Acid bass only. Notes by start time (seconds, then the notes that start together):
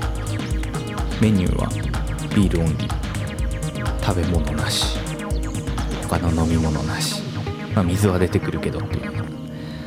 0.03 G#2
0.15 G#2
0.27 G#2
0.39 G#3
0.51 G#3
0.63 G#2
0.75 D#3
0.87 G#3
0.98 G#2
1.11 G#2
1.23 F#2
1.35 G#3
1.47 G#2
1.59 G#2
1.71 G#2
1.83 G#3
1.95 G#3
2.07 G#2
2.19 D#3
2.31 G#3
2.43 G#2
2.55 G#2
2.67 F#2
2.79 G#3
2.91 G#2
3.03 G#2
3.15 G#2
3.27 G#3
3.39 G#3
3.51 G#2
3.63 D#3
3.75 G#3
3.87 G#2
3.99 G#2
4.11 F#2
4.23 G#3
4.35 G#2
4.47 G#2
4.59 G#2
4.71 G#3
4.83 G#3
4.95 G#2
5.07 D#3
5.19 G#3
5.31 G#2
5.43 G#2
5.55 G#2
5.67 G#2
5.79 D#3
5.91 G#2
6.03 G#2
6.15 B2
6.27 G#2
6.39 G#2
6.51 G#2
6.63 G#3
6.75 G#3
6.87 G#2
6.98 D#3
7.11 G#3
7.22 G#2
7.35 G#2
7.47 F#2
7.59 G#3
7.71 G#2
7.83 G#2
7.95 G#2
8.07 G#3
8.19 G#3
8.31 G#2
8.43 D#3
8.55 G#3
8.67 G#2
8.79 G#2
8.91 F#2
9.03 G#3
9.15 G#2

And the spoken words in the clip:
メニューはビールオンリー。食べ物なし。他の飲み物なし。まあ、水は出てくるけどっていうような、